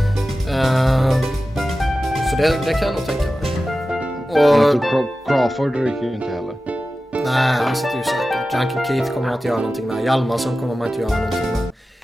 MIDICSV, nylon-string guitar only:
0, 0, Header, 1, 2, 480
1, 0, Start_track
1, 0, Key_signature, -1, "major"
1, 0, Tempo, 464756
1, 1857, Time_signature, 4, 2, 24, 8
1, 12088, End_track
2, 0, Start_track
2, 0, Title_t, "Nylon-string guitar"
2, 0, Program_c, 0, 24
2, 159, Note_on_c, 0, 62, 75
2, 171, Note_on_c, 0, 67, 64
2, 179, Note_on_c, 0, 71, 81
2, 456, Note_off_c, 0, 62, 0
2, 462, Note_off_c, 0, 67, 0
2, 466, Note_off_c, 0, 71, 0
2, 641, Note_on_c, 0, 62, 86
2, 650, Note_on_c, 0, 67, 76
2, 660, Note_on_c, 0, 71, 91
2, 865, Note_off_c, 0, 62, 0
2, 869, Note_off_c, 0, 67, 0
2, 874, Note_off_c, 0, 71, 0
2, 1011, Note_on_c, 0, 62, 68
2, 1021, Note_on_c, 0, 67, 62
2, 1034, Note_on_c, 0, 71, 72
2, 1084, Note_off_c, 0, 62, 0
2, 1090, Note_off_c, 0, 67, 0
2, 1095, Note_off_c, 0, 71, 0
2, 1129, Note_on_c, 0, 62, 68
2, 1137, Note_on_c, 0, 67, 61
2, 1146, Note_on_c, 0, 71, 77
2, 1208, Note_off_c, 0, 62, 0
2, 1211, Note_off_c, 0, 67, 0
2, 1216, Note_off_c, 0, 71, 0
2, 1259, Note_on_c, 0, 62, 80
2, 1265, Note_on_c, 0, 67, 68
2, 1276, Note_on_c, 0, 71, 96
2, 1475, Note_off_c, 0, 62, 0
2, 1479, Note_off_c, 0, 67, 0
2, 1484, Note_off_c, 0, 71, 0
2, 1609, Note_on_c, 0, 62, 71
2, 1618, Note_on_c, 0, 67, 62
2, 1627, Note_on_c, 0, 71, 83
2, 1853, Note_off_c, 0, 62, 0
2, 1858, Note_off_c, 0, 67, 0
2, 1863, Note_off_c, 0, 71, 0
2, 2092, Note_on_c, 0, 64, 74
2, 2104, Note_on_c, 0, 67, 63
2, 2110, Note_on_c, 0, 72, 79
2, 2386, Note_off_c, 0, 64, 0
2, 2392, Note_off_c, 0, 67, 0
2, 2395, Note_off_c, 0, 72, 0
2, 2573, Note_on_c, 0, 64, 67
2, 2579, Note_on_c, 0, 67, 59
2, 2592, Note_on_c, 0, 72, 75
2, 2793, Note_off_c, 0, 64, 0
2, 2797, Note_off_c, 0, 67, 0
2, 2803, Note_off_c, 0, 72, 0
2, 2937, Note_on_c, 0, 64, 66
2, 2946, Note_on_c, 0, 67, 60
2, 2954, Note_on_c, 0, 72, 73
2, 3010, Note_off_c, 0, 64, 0
2, 3014, Note_off_c, 0, 67, 0
2, 3018, Note_off_c, 0, 72, 0
2, 3046, Note_on_c, 0, 64, 68
2, 3058, Note_on_c, 0, 67, 65
2, 3066, Note_on_c, 0, 72, 75
2, 3128, Note_off_c, 0, 64, 0
2, 3134, Note_off_c, 0, 67, 0
2, 3138, Note_off_c, 0, 72, 0
2, 3177, Note_on_c, 0, 64, 82
2, 3182, Note_on_c, 0, 67, 73
2, 3194, Note_on_c, 0, 72, 91
2, 3396, Note_off_c, 0, 64, 0
2, 3399, Note_off_c, 0, 67, 0
2, 3405, Note_off_c, 0, 72, 0
2, 3534, Note_on_c, 0, 64, 69
2, 3544, Note_on_c, 0, 67, 62
2, 3553, Note_on_c, 0, 72, 72
2, 3777, Note_off_c, 0, 64, 0
2, 3782, Note_off_c, 0, 67, 0
2, 3787, Note_off_c, 0, 72, 0
2, 4010, Note_on_c, 0, 60, 71
2, 4020, Note_on_c, 0, 65, 68
2, 4029, Note_on_c, 0, 69, 72
2, 4090, Note_off_c, 0, 60, 0
2, 4096, Note_off_c, 0, 65, 0
2, 4100, Note_off_c, 0, 69, 0
2, 4135, Note_on_c, 0, 60, 79
2, 4147, Note_on_c, 0, 65, 69
2, 4154, Note_on_c, 0, 69, 89
2, 4355, Note_off_c, 0, 60, 0
2, 4361, Note_off_c, 0, 65, 0
2, 4365, Note_off_c, 0, 69, 0
2, 4492, Note_on_c, 0, 60, 75
2, 4500, Note_on_c, 0, 65, 62
2, 4511, Note_on_c, 0, 69, 79
2, 4786, Note_off_c, 0, 60, 0
2, 4790, Note_off_c, 0, 65, 0
2, 4796, Note_off_c, 0, 69, 0
2, 4969, Note_on_c, 0, 60, 68
2, 4981, Note_on_c, 0, 65, 64
2, 4988, Note_on_c, 0, 69, 79
2, 5264, Note_off_c, 0, 60, 0
2, 5270, Note_off_c, 0, 65, 0
2, 5274, Note_off_c, 0, 69, 0
2, 5452, Note_on_c, 0, 60, 75
2, 5462, Note_on_c, 0, 65, 71
2, 5470, Note_on_c, 0, 69, 73
2, 5695, Note_off_c, 0, 60, 0
2, 5700, Note_off_c, 0, 65, 0
2, 5704, Note_off_c, 0, 69, 0
2, 5928, Note_on_c, 0, 62, 76
2, 5937, Note_on_c, 0, 65, 69
2, 5945, Note_on_c, 0, 69, 88
2, 6009, Note_off_c, 0, 62, 0
2, 6013, Note_off_c, 0, 65, 0
2, 6017, Note_off_c, 0, 69, 0
2, 6051, Note_on_c, 0, 62, 92
2, 6062, Note_on_c, 0, 65, 82
2, 6071, Note_on_c, 0, 69, 101
2, 6272, Note_off_c, 0, 62, 0
2, 6277, Note_off_c, 0, 65, 0
2, 6282, Note_off_c, 0, 69, 0
2, 6405, Note_on_c, 0, 62, 79
2, 6415, Note_on_c, 0, 65, 83
2, 6422, Note_on_c, 0, 69, 93
2, 6701, Note_off_c, 0, 62, 0
2, 6706, Note_off_c, 0, 65, 0
2, 6710, Note_off_c, 0, 69, 0
2, 6883, Note_on_c, 0, 62, 92
2, 6895, Note_on_c, 0, 65, 79
2, 6904, Note_on_c, 0, 69, 88
2, 7180, Note_off_c, 0, 62, 0
2, 7186, Note_off_c, 0, 65, 0
2, 7190, Note_off_c, 0, 69, 0
2, 7364, Note_on_c, 0, 62, 86
2, 7372, Note_on_c, 0, 65, 84
2, 7384, Note_on_c, 0, 69, 109
2, 7609, Note_off_c, 0, 62, 0
2, 7614, Note_off_c, 0, 65, 0
2, 7619, Note_off_c, 0, 69, 0
2, 7841, Note_on_c, 0, 62, 81
2, 7853, Note_on_c, 0, 65, 75
2, 7862, Note_on_c, 0, 70, 84
2, 7923, Note_off_c, 0, 62, 0
2, 7929, Note_off_c, 0, 65, 0
2, 7934, Note_off_c, 0, 70, 0
2, 7972, Note_on_c, 0, 62, 76
2, 7981, Note_on_c, 0, 65, 76
2, 7990, Note_on_c, 0, 70, 88
2, 8191, Note_off_c, 0, 62, 0
2, 8195, Note_off_c, 0, 65, 0
2, 8199, Note_off_c, 0, 70, 0
2, 8321, Note_on_c, 0, 62, 76
2, 8329, Note_on_c, 0, 65, 70
2, 8339, Note_on_c, 0, 70, 81
2, 8617, Note_off_c, 0, 62, 0
2, 8621, Note_off_c, 0, 65, 0
2, 8626, Note_off_c, 0, 70, 0
2, 8805, Note_on_c, 0, 62, 68
2, 8814, Note_on_c, 0, 65, 66
2, 8825, Note_on_c, 0, 70, 79
2, 9099, Note_off_c, 0, 62, 0
2, 9103, Note_off_c, 0, 65, 0
2, 9108, Note_off_c, 0, 70, 0
2, 9277, Note_on_c, 0, 62, 73
2, 9287, Note_on_c, 0, 65, 70
2, 9298, Note_on_c, 0, 70, 86
2, 9524, Note_off_c, 0, 62, 0
2, 9529, Note_off_c, 0, 65, 0
2, 9534, Note_off_c, 0, 70, 0
2, 9757, Note_on_c, 0, 60, 75
2, 9768, Note_on_c, 0, 64, 68
2, 9778, Note_on_c, 0, 67, 82
2, 9839, Note_off_c, 0, 60, 0
2, 9845, Note_off_c, 0, 64, 0
2, 9850, Note_off_c, 0, 67, 0
2, 9883, Note_on_c, 0, 60, 89
2, 9892, Note_on_c, 0, 64, 77
2, 9900, Note_on_c, 0, 67, 101
2, 10104, Note_off_c, 0, 60, 0
2, 10108, Note_off_c, 0, 64, 0
2, 10112, Note_off_c, 0, 67, 0
2, 10232, Note_on_c, 0, 60, 81
2, 10240, Note_on_c, 0, 64, 76
2, 10252, Note_on_c, 0, 67, 98
2, 10530, Note_off_c, 0, 60, 0
2, 10535, Note_off_c, 0, 64, 0
2, 10540, Note_off_c, 0, 67, 0
2, 10718, Note_on_c, 0, 60, 86
2, 10728, Note_on_c, 0, 64, 82
2, 10738, Note_on_c, 0, 67, 92
2, 11013, Note_off_c, 0, 60, 0
2, 11018, Note_off_c, 0, 64, 0
2, 11023, Note_off_c, 0, 67, 0
2, 11196, Note_on_c, 0, 60, 84
2, 11210, Note_on_c, 0, 64, 74
2, 11216, Note_on_c, 0, 67, 88
2, 11441, Note_off_c, 0, 60, 0
2, 11448, Note_off_c, 0, 64, 0
2, 11451, Note_off_c, 0, 67, 0
2, 11684, Note_on_c, 0, 60, 73
2, 11693, Note_on_c, 0, 65, 70
2, 11703, Note_on_c, 0, 69, 85
2, 11760, Note_off_c, 0, 60, 0
2, 11765, Note_off_c, 0, 65, 0
2, 11770, Note_off_c, 0, 69, 0
2, 11798, Note_on_c, 0, 60, 81
2, 11809, Note_on_c, 0, 65, 76
2, 11815, Note_on_c, 0, 69, 85
2, 12020, Note_off_c, 0, 60, 0
2, 12025, Note_off_c, 0, 65, 0
2, 12028, Note_off_c, 0, 69, 0
2, 12088, End_track
0, 0, End_of_file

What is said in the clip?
Uh, så det, det kan jag nog tänka mig. Och... Crawford ryker ju inte heller. Nej, han sitter ju säkert. Duncan Keith kommer man inte göra någonting med. Hjalmarsson kommer man inte göra någonting med.